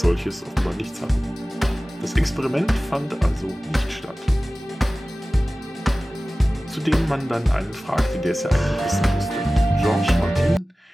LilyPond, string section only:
\new Staff \with { instrumentName = "String section" } { \time 4/4 \key g \dorian \tempo 4 = 113 << { g'1~ | g'1~ | g'1~ | g'1 |
g'1 | } \\ { <f bes d'>1~ | <f bes d'>2.~ <f bes d'>8 <e a c'>8~ | <e a c'>1~ | <e a c'>1 |
<f bes d'>1 | } >> }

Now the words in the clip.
solches offenbar nichts hatten. Das Experiment fand also nicht statt. Zudem man dann einen fragte, der es ja eigentlich wissen musste. Georges Martin,